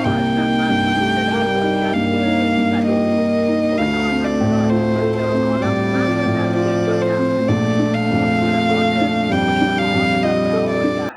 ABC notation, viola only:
X:1
M:4/4
L:1/8
Q:1/4=65
K:Cdor
V:1 name="Viola"
B,2 A, G, B,4 | A,4 G, F,3 | A,4 G,4 |]